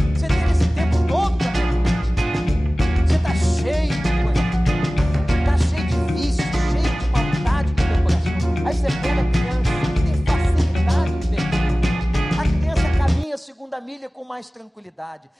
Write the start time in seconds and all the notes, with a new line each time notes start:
Already playing: D3
0.00 D2
0.15 muted clean electric guitar stroke, closed hi-hat
0.29 D#2 D#3 F#3 A#3 C#4 F4 F#4, kick, closed hi-hat, low conga, shekere
0.46 kick, snare
0.60 muted clean electric guitar stroke, snare, closed hi-hat, high conga, shekere
0.78 D#2 F#3 C#4 F#4, snare, closed hi-hat, shekere
0.92 F#3 A#3 C#4 F4, muted clean electric guitar stroke, closed hi-hat, shekere
1.08 D#3, muted clean electric guitar stroke, closed hi-hat
1.23 A#1, muted clean electric guitar stroke, closed hi-hat, shekere
1.40 A#3 C#4 F#4, snare, high conga, low conga, shekere
1.54 A#1 F3 G#3 B3 D4 F4 G#4, closed hi-hat, high conga, shekere
1.70 muted clean electric guitar stroke, closed hi-hat, low conga
1.85 F3 B3 D4 G#4, snare, closed hi-hat, high conga, shekere
2.02 A#1, muted clean electric guitar stroke, shekere
2.17 F3 G#3 B3 D4 F4 G#4, kick, closed hi-hat, shekere
2.34 A#1, snare, closed hi-hat, high conga
2.47 D2 D3, muted clean electric guitar stroke, kick, closed hi-hat, high conga, shekere
2.66 muted clean electric guitar stroke
2.79 D#2 D#3 F#3 A#3 C#4 F4 F#4, kick, closed hi-hat, low conga, shekere
2.96 kick, closed hi-hat
3.10 muted clean electric guitar stroke, snare, closed hi-hat, high conga, shekere
3.28 D#2 F#3 C#4 F#4, closed hi-hat, high conga, shekere
3.41 F#3 A#3 C#4 F4, muted clean electric guitar stroke, closed hi-hat, shekere
3.59 D#3, closed hi-hat
3.73 A#1, muted clean electric guitar stroke, closed hi-hat, shekere
3.90 D3 A#3 C#4, snare, closed hi-hat, high conga, low conga, shekere
4.04 A#1 F3 G#3 B3 D4 F4 G#4, closed hi-hat, high conga, shekere
4.22 muted clean electric guitar stroke, low conga
4.35 F3 B3 D4 G#4 G#5, snare, closed hi-hat, high conga, shekere
4.52 A#1 F#5, muted clean electric guitar stroke, closed hi-hat, high conga, shekere
4.66 D3 F3 G#3 B3 D4 F4 G#4 D5, kick, closed hi-hat, high conga, shekere
4.83 A#1, snare, high conga
4.98 D2 D3 D5, muted clean electric guitar stroke, kick, snare, open hi-hat, low conga, shekere
5.14 muted clean electric guitar stroke, closed hi-hat, low conga
5.28 D#2 D#3 F#3 A#3 C#4 F4 F#4, kick, snare, closed hi-hat, low conga, shekere
5.46 kick
5.60 muted clean electric guitar stroke, snare, closed hi-hat, high conga, shekere
5.77 D#2 F#3 C#4 F#4, closed hi-hat, high conga, shekere
5.90 F#3 A#3 C#4 F4, muted clean electric guitar stroke, closed hi-hat, shekere
6.08 D#3, muted clean electric guitar stroke, closed hi-hat
6.22 A#1, muted clean electric guitar stroke, closed hi-hat, shekere
6.39 D3 A#3 C#4 F#4, snare, high conga, low conga, shekere
6.53 A#1 F3 G#3 B3 D4 F4, muted clean electric guitar stroke, closed hi-hat, shekere
6.70 muted clean electric guitar stroke, closed hi-hat, low conga
6.83 F3 B3 D4 G#4, snare, closed hi-hat, high conga, shekere
7.01 A#1, muted clean electric guitar stroke, snare, shekere
7.15 D3 F3 G#3 B3 D4 F4 G#4, kick, closed hi-hat, shekere
7.33 A#1, snare, closed hi-hat, high conga
7.47 D2 D3, muted clean electric guitar stroke, kick, closed hi-hat, high conga, shekere
7.64 muted clean electric guitar stroke
7.78 D#2 D#3 F#3 A#3 C#4 F4 F#4, kick, closed hi-hat, low conga, shekere
7.95 kick, closed hi-hat
8.09 muted clean electric guitar stroke, snare, closed hi-hat, high conga, shekere
8.26 D#2 F#3 C#4 F#4, closed hi-hat, high conga, shekere
8.40 F#3 A#3 C#4 F4, muted clean electric guitar stroke, closed hi-hat, shekere
8.57 D#3, muted clean electric guitar stroke, closed hi-hat
8.71 A#1, muted clean electric guitar stroke, closed hi-hat, shekere
8.88 D3 A#3 C#4 F#4, snare, closed hi-hat, high conga, low conga, shekere
9.03 A#1 F3 G#3 B3 D4 F4 G#4, closed hi-hat, high conga, shekere
9.20 muted clean electric guitar stroke, low conga
9.34 F3 B3 D4 G#4, snare, closed hi-hat, high conga, shekere
9.51 A#1, muted clean electric guitar stroke, closed hi-hat, shekere
9.65 D3 F3 G#3 B3 D4 F4 G#4, kick, snare, closed hi-hat, shekere
9.82 A#1, snare, high conga
9.96 D2 D3, muted clean electric guitar stroke, kick, closed hi-hat, high conga, shekere
10.14 muted clean electric guitar stroke, closed hi-hat
10.27 D#2 D#3 F#3 A#3 C#4 F4 F#4, kick, closed hi-hat, low conga, shekere
10.45 kick
10.58 muted clean electric guitar stroke, snare, closed hi-hat, high conga, shekere
10.75 D#2 F#3 C#4 F#4, closed hi-hat, high conga, shekere
10.89 F#3 A#3 C#4 F4, muted clean electric guitar stroke, closed hi-hat, shekere
11.06 D#3, muted clean electric guitar stroke, closed hi-hat
11.21 A#1, muted clean electric guitar stroke, closed hi-hat, shekere
11.38 D3 A#3 C#4 F#4, snare, high conga, low conga, shekere
11.52 A#1 F3 G#3 B3 D4 F4 G#4, closed hi-hat, high conga, shekere
11.69 muted clean electric guitar stroke, closed hi-hat, low conga
11.83 F3 B3 D4 G#4, snare, closed hi-hat, high conga, shekere
12.01 A#1, muted clean electric guitar stroke, shekere
12.14 D3 F3 G#3 B3 D4 G#4, kick, closed hi-hat, shekere
12.31 A#1, snare, closed hi-hat, high conga
12.45 D2 D3, muted clean electric guitar stroke, kick, closed hi-hat, high conga, shekere
12.63 muted clean electric guitar stroke
12.76 D#2 D#3 F#3 A#3 C#4 F4 F#4, kick, closed hi-hat, low conga, shekere
12.93 kick, closed hi-hat
13.08 muted clean electric guitar stroke, snare, closed hi-hat, high conga, shekere